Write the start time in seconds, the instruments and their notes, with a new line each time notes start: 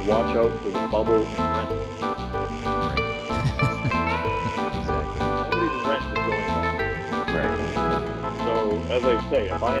0.11 fingered electric bass D2, transistor combo organ B3 D4 G4, high conga, low conga, low timbale, short guiro
0.26 short guiro
0.42 fingered electric bass A1, cowbell, high conga, long guiro
0.74 transistor combo organ C4 E4 A4, high conga, short guiro
0.91 fingered electric bass C2, short guiro
1.06 fingered electric bass A1, transistor combo organ C4 E4 A4, cowbell, high conga, long guiro
1.38 fingered electric bass E2, transistor combo organ C4 E4 A4, high conga, short guiro
1.54 short guiro
1.69 fingered electric bass G1, cowbell, high conga, long guiro
2.01 transistor combo organ B3 D4 G4, high conga, short guiro
2.18 fingered electric bass B1, short guiro
2.33 fingered electric bass G1, transistor combo organ B3 D4 G4, cowbell, high conga, long guiro
2.50 high conga
2.65 fingered electric bass G1, transistor combo organ B3 D4 G4, high conga, short guiro
2.81 fingered electric bass A1, low conga, short guiro
2.97 fingered electric bass A1, clean electric guitar D5, cowbell, high conga, long guiro
3.29 transistor combo organ C4 E4 A4, high conga, short guiro
3.45 fingered electric bass C2, short guiro
3.59 fingered electric bass A1, transistor combo organ C4 E4 A4, clean electric guitar D5, cowbell, high conga, long guiro
3.91 fingered electric bass E2, transistor combo organ C4 E4 A4, clean electric guitar C5, high conga, short guiro
4.07 clean electric guitar B4, short guiro
4.25 fingered electric bass G1, cowbell, high conga, long guiro
4.40 low conga
4.56 transistor combo organ B3 D4 G4, high conga, short guiro
4.72 fingered electric bass B1, short guiro
4.88 fingered electric bass G1, transistor combo organ B3 D4 G4, cowbell, high conga, long guiro
5.20 fingered electric bass G1, transistor combo organ B3 D4 G4, high conga, low conga, low timbale, short guiro
5.36 short guiro
5.51 fingered electric bass A1, clean electric guitar C5, cowbell, high conga, long guiro
5.83 transistor combo organ C4 E4 A4, high conga, short guiro
6.00 fingered electric bass C2, short guiro
6.15 fingered electric bass A1, transistor combo organ C4 E4 A4, clean electric guitar C5, cowbell, high conga, long guiro
6.32 clean electric guitar A4
6.47 fingered electric bass E2, transistor combo organ C4 E4 A4, high conga, short guiro
6.63 clean electric guitar A4, short guiro
6.79 fingered electric bass G1, clean electric guitar G4, cowbell, high conga, long guiro
6.95 low conga
7.11 transistor combo organ B3 D4 G4, high conga, short guiro
7.27 fingered electric bass B1, clean electric guitar G#4, short guiro
7.43 fingered electric bass E1, transistor combo organ B3 E4 G#4, cowbell, high conga, high timbale, long guiro
7.59 low timbale
7.64 low conga
7.75 fingered electric bass B1, transistor combo organ B3 E4 G#4, low timbale, short guiro
7.86 low conga
7.91 low timbale, short guiro
7.96 low conga
8.07 fingered electric bass A1, high timbale, long guiro
8.23 transistor combo organ C4 E4 A4
8.39 transistor combo organ C4 E4 A4, high conga, high timbale, short guiro
8.55 high conga, high timbale, short guiro
8.71 fingered electric bass E2, high timbale, long guiro
9.03 fingered electric bass B1, transistor combo organ C4 E4 A4, high conga, high timbale, short guiro
9.19 high timbale, short guiro
9.35 fingered electric bass E1, high timbale, long guiro
9.51 transistor combo organ B3 E4 G#4
9.66 transistor combo organ B3 E4 B4, high conga, high timbale, short guiro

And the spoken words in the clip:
watch out for the bubble in rents? Right. Right. exactly. Nobody's rent is going down. Right. So as I say, if I